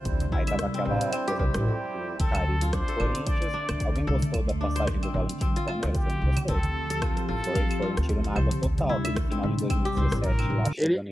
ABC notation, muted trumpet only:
X:1
M:4/4
L:1/8
Q:"Swing 16ths" 1/4=112
K:Dm
V:1 name="Muted trumpet"
z6 G2 | A2 c2 d3 z | z6 G2 | A3 A3 z2 |
z4 z c B2 |]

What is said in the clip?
Aí tava aquela coisa do, do Carilli no Corinthians. Alguém gostou da passagem do Valentim no Palmeiras? Eu não gostei. Foi, foi um tiro na água total, aquele final de 2017 lá, chegando Ele...